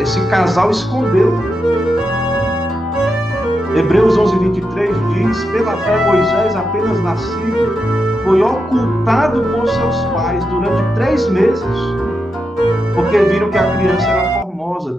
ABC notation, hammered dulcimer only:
X:1
M:2/4
L:1/16
Q:1/4=124
K:none
V:1 name="Hammered dulcimer"
[E,A,^C]2 z [E,A,C] z2 [E,A,C] z | [E,A,^C]2 z [E,A,C] z2 [E,A,C] z | [G,B,E]2 z [G,B,E] z2 [G,B,E] z | [A,^CE]2 z [A,CE] z2 [A,CE] z |
[_B,DF]2 z [B,DF] z2 [B,DF] z | [A,^CE]2 z [A,CE] z2 [A,CE] z | [G,B,E]2 z [G,B,E] z2 [G,B,E] z | [A,^CE]2 z [A,CE] z2 [A,CE] z |
[A,^CE]2 z [A,CE] z2 [A,CE] z | [A,^CE]2 z [A,CE] z2 [A,CE] z | [G,B,E]2 z [G,B,E] z2 [G,B,E] z | [A,^CE]2 z [A,CE] z2 [A,CE] z |
[_B,DF]2 z [B,DF] z2 [B,DF] z | [A,^CE]2 z [A,CE] z2 [A,CE] z | [G,B,E]2 z [G,B,E] z2 [G,B,E] z |]